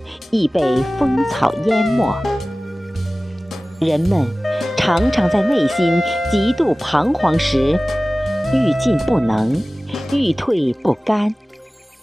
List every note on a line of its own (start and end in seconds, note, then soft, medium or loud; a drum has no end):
0.00 0.55 D#2 medium
0.21 closed hi-hat medium
0.58 0.83 F#4 medium
0.58 muted upright bass stroke soft
0.58 open hi-hat soft
0.76 1.65 A#1 medium
0.76 kick soft
0.76 open hi-hat soft
0.81 1.16 G4 medium
1.17 1.37 A#4 medium
1.31 cross-stick medium
1.31 closed hi-hat soft
1.35 1.70 D5 medium
1.67 1.89 F5 loud
1.67 muted upright bass stroke soft
1.67 open hi-hat soft
1.85 2.36 C#2 medium
1.85 2.24 E5 medium
1.85 kick soft
1.85 open hi-hat soft
2.23 2.35 G#4 medium
2.23 snare soft
2.40 2.91 G2 medium
2.40 closed hi-hat medium
2.95 4.01 F#2 medium
2.95 kick soft
2.95 open hi-hat soft
3.51 cross-stick medium
3.51 closed hi-hat medium
3.88 open hi-hat soft
4.05 4.94 G#2 medium
4.05 kick soft
4.05 open hi-hat soft
4.44 4.64 D#5 medium
4.60 4.99 C5 medium
4.60 snare soft
4.60 closed hi-hat soft
4.97 5.74 D#5 medium
4.97 muted upright bass stroke soft
4.97 kick medium
4.97 ride medium
5.14 6.20 D#2 medium
5.69 6.64 F5 medium
5.69 cross-stick medium
5.69 closed hi-hat soft
6.07 open hi-hat soft
6.24 7.30 D2 medium
6.24 kick soft
6.24 open hi-hat soft
6.79 closed hi-hat medium
7.20 7.39 D#5 medium
7.34 8.23 G1 medium
7.34 7.73 D5 medium
7.34 kick soft
7.34 open hi-hat soft
7.73 8.47 D#5 loud
7.88 cross-stick medium
7.88 closed hi-hat medium
8.25 8.42 G2 medium
8.25 open hi-hat soft
8.44 8.95 C2 medium
8.44 9.38 E5 medium
8.44 kick soft
8.44 open hi-hat soft
8.98 9.50 B1 medium
8.98 closed hi-hat soft
9.37 open hi-hat soft
9.54 10.43 G1 medium
9.54 kick soft
9.54 open hi-hat soft
9.93 snare soft
10.09 cross-stick medium
10.09 closed hi-hat soft